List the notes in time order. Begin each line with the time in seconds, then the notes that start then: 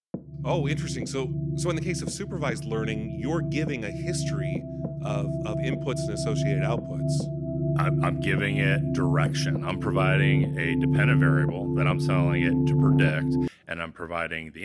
0.14 D3 C4 F4 E5, kick
1.02 kick
2.07 kick
2.49 kick
3.67 kick
4.55 kick
4.85 kick
5.73 kick
6.78 kick
7.20 kick
8.38 kick
9.26 kick
9.55 A5, kick
10.44 kick
11.49 kick
11.91 kick
13.08 kick